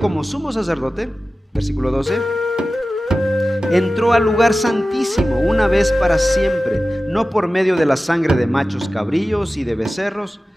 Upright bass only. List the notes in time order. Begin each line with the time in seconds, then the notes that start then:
0.00 G1
1.55 G1
3.10 G2
4.15 D2
5.18 G1
6.74 G1
8.30 G2
9.33 D2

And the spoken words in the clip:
como sumo sacerdote, versículo 12, entró al lugar santísimo una vez para siempre, no por medio de la sangre de machos cabrillos y de becerros,